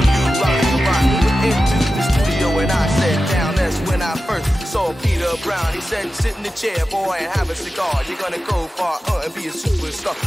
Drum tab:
HH |x-x-x-x-x-xxx-xx|x-x-x-x-x-xxx-xx|x-x-x-x-x-xxx-xx|x-x-x-x-x-xxx-xx|
SD |----o-------o---|----o-------o---|---oo-------o---|----o-------o---|
BD |o-------o-----o-|--------o-----o-|o-------o-----o-|--------o-------|